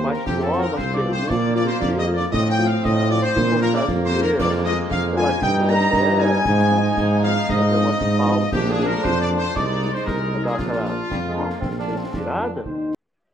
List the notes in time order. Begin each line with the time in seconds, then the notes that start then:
Already playing: D#2 A#3 C4
0.00 A#3 C4 G4
0.09 A#4
0.14 snare
0.26 F2 F3 C4 G4, concert bass drum, snare, crash
0.40 A4, snare
0.53 F3 C4 F4, snare
0.59 A#4
0.77 C2 C5, concert bass drum, snare
0.94 D5
1.04 F3 C4 F4
1.12 C5
1.17 snare
1.28 A#2 A#3 D5, concert bass drum, snare
1.54 F3 A#3 F4 D5, snare
1.67 C5, snare
1.80 F2 D5, concert bass drum, snare
1.98 D#5
2.07 F3 A#3 F4
2.15 D5
2.20 snare
2.32 A2 F3 C4 D#5, concert bass drum, snare, crash
2.47 G5, snare
2.59 F3 C4 F4, snare
2.67 F5
2.84 A2 D#5, concert bass drum, snare
3.10 F3 C4 F4 D5
3.23 C5, snare
3.36 A#2 A#3, concert bass drum, snare
3.62 F3 A#3 F4 A#4
3.74 D5
3.88 F2, concert bass drum, snare
4.05 C5
4.13 F3 A#3 F4
4.22 A#4
4.39 F2 G#3 D5, concert bass drum, snare, crash
4.52 snare
4.64 G#3 A#3 F4 D#5, snare
4.91 F2 F5, concert bass drum, snare
5.17 G#3 A#3 F4 G#5
5.29 snare
5.42 G2 G3 D#4 G5, concert bass drum, snare
5.68 G3 A#3 D#4 A#5, snare
5.80 snare
5.93 G2, concert bass drum, snare
6.20 G3 A#3 D#4 G#5
6.33 snare
6.45 G#2 F3 D#4, concert bass drum, snare, crash
6.59 snare
6.71 F3 C4 D#4, snare
6.97 G#2, concert bass drum, snare
7.23 F3 C4 D#4 F5
7.36 snare
7.49 G#2 D#5, concert bass drum, snare
7.74 F3 C4 D#4, snare
7.88 snare
8.01 G#2, concert bass drum, snare
8.26 F3 C4 D#4
8.40 snare
8.52 A#1 F3 D4 G4, concert bass drum, snare, crash
8.66 G#4, snare
8.70 G#4
8.79 F3 A#3 D4, snare
8.85 A#4
9.03 F2 C5, concert bass drum, snare
9.20 D5
9.30 F3 A#3 D4
9.37 C5
9.43 snare
9.55 C2 G#3 D#4 D5, concert bass drum, snare
9.81 G#3 D#4, snare
9.94 C5, snare
10.07 C2 A#4, concert bass drum, snare
10.33 G#3 D#4
10.44 G#4, snare
10.58 A#1 A#3 D4 F4, concert bass drum, snare, crash
10.73 snare
10.85 F3 A#3 D4, snare
11.10 F2 G3, concert bass drum, snare
11.28 G#3
11.36 F3 A#3 D4
11.45 A#3
11.50 snare
11.61 A#1 C4, concert bass drum, snare
11.79 D4
11.88 F3 A#3 D4
11.97 C4
12.13 F2 D4, concert bass drum, snare
12.40 F3 A#3 D4
12.53 C4
12.65 D#2 D#4 A#4 C5 G5, concert bass drum
12.92 G3 A#3 D#4, snare